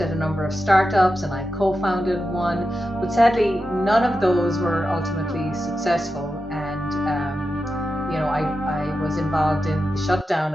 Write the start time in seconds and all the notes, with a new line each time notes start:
Already playing: G1 G2 G3 D4 D5 G5
1.89 A#3
3.63 C4
4.20 D4
5.34 A#3
6.49 D4
7.63 C4
8.76 D4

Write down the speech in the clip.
at a number of startups and I co-founded one, but sadly, none of those were ultimately successful. And um, you know, I I was involved in the shutdown